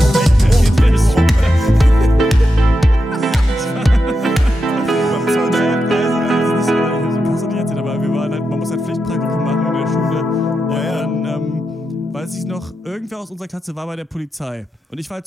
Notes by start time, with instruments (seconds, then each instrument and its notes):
Already playing: analog synth pad E3 G3 B3 G4
0.00 open hi-hat, mid tom, shaker
0.14 supersaw synth B4, closed hi-hat, mid tom, shaker
0.26 fm bass E1, kick, closed hi-hat, mid tom, shaker
0.40 closed hi-hat, mid tom, shaker
0.52 floor tom, open hi-hat, shaker
0.66 closed hi-hat, floor tom, shaker
0.78 fm bass A1, analog synth pad C3 E3 A3 E4, synth keys C4 E4 A4, kick
1.17 fm bass E2, synth keys C4 E4 A4
1.29 finger snap, kick
1.42 synth keys C4 E4 C5
1.68 fm bass A1
1.80 synth keys C4 E4 A4, kick
2.19 synth keys C4 E4 A4
2.31 fm bass A1, finger snap, kick
2.57 synth keys C4 E4 A4
2.82 analog synth pad G3, synth keys C4 E4 A4, kick
3.22 synth keys C4 E4 A4
3.34 finger snap, kick
3.48 synth keys C4 E4 B4
3.85 synth keys C4 E4 B4, kick
4.25 synth keys C4 E4 A4
4.36 finger snap, kick
4.62 synth keys C4 E4 A4
4.87 analog synth pad B2 G#3, synth keys B3 E4 G#4
5.27 synth keys B3 E4 G#4
5.53 synth keys B3 E4 B4
5.90 synth keys B3 E4 G#4
6.30 synth keys B3 E4 G#4
6.67 synth keys B3 E4 G#4
8.98 analog synth pad C3 E3 A3 E4